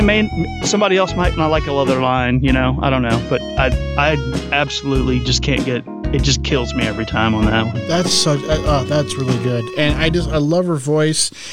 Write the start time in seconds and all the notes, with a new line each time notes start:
Already playing: F#5
0.00 F#1 F#3 G#3 A#3 C#4 E4 G#4, kick, closed hi-hat
0.31 E1 G#3 A#3 C#4 E4
0.62 F#3 A#3 E4 G#4, snare, closed hi-hat
0.93 F#3 A#3 C#4 E4 E5
1.08 F#1 A#3 E4 G#4
1.24 F#1 A4, kick, closed hi-hat
1.56 F#4, kick
1.85 F#3 A#3 E4 G#4, snare, closed hi-hat
2.17 D#2
2.33 C#2
2.47 C#2 C#3 F3 G#3 B3 D#4 F4, kick, closed hi-hat
2.79 G#3 B3 D#4 F4
3.10 C#3 F3 B3 D#4 D#5, snare, closed hi-hat
3.40 G#3 B3 D#4 F4
3.58 C#2, kick
3.72 C#2 C#5, kick, closed hi-hat
4.05 A#4
4.32 C#3 F3 B3 D#4, snare, closed hi-hat
4.37 G#4
4.68 G#4
4.95 C#2 G#3 B3 D#4 G#4, kick, closed hi-hat
5.25 B1 G#3 B3 D#4 F4
5.57 C#3 F3 B3 D#4, snare, closed hi-hat
5.87 G#3 B3 D#4 F4
6.04 C#2 F3 B3 D#4, kick
6.19 C#2, kick, closed hi-hat
6.51 E5
6.81 C#3 F3 B3 D#4, snare, closed hi-hat
7.11 F2
7.42 F#2 F#3 G#3 A#3 C#4 E4 G#4, kick, closed hi-hat
7.73 G#3 A#3 C#4 E4 C#5
7.91 A4
8.04 F#3 A#3 E4 F#4 G#4, snare, closed hi-hat
8.34 G#3 A#3 C#4 D#4 F#4
8.52 F#2 A#3 E4 G#4, kick
8.66 F#2, kick, closed hi-hat
8.85 snare
9.28 F#3 A#3 E4 G#4, snare, closed hi-hat
9.88 C#2 C#3 F3 G#3 B3 D#4 F4, kick, closed hi-hat
10.19 B1 G#3 B3 D#4 F4